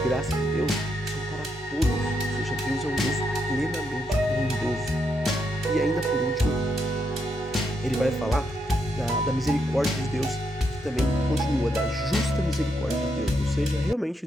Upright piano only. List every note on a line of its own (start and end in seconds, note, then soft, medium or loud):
0.00 1.79 G#3 soft
0.00 0.28 A#4 medium
0.00 0.30 C#5 medium
0.32 2.57 G#4 medium
1.82 2.33 A#3 soft
1.82 2.34 B3 soft
1.82 2.34 F#4 soft
4.10 4.14 D5 medium
4.14 5.24 D#5 medium
5.28 5.64 C#5 medium
5.65 6.02 B4 medium
6.05 7.53 B4 medium
6.41 10.95 G#3 soft
6.41 7.92 B3 soft
6.41 7.93 F#4 soft
7.93 8.28 A#3 soft
7.93 8.28 B3 soft
7.93 8.28 F#4 soft
8.33 8.70 G#5 medium
8.71 9.08 G#5 medium
9.09 9.46 B5 medium
9.49 10.22 G#5 medium
10.24 11.35 F#5 medium
10.97 11.49 B3 soft
10.97 11.49 D#4 soft
10.97 11.49 E4 soft
11.39 11.75 G#5 medium
11.77 13.24 E5 medium
12.89 13.24 B3 soft
12.89 13.24 E4 soft
12.89 13.24 D#5 soft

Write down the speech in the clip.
graça de Deus são para todos, ou seja, Deus é um Deus plenamente bondoso. E ainda por último, ele vai falar da, da misericórdia de Deus que também continua da justa misericórdia de Deus, ou seja, realmente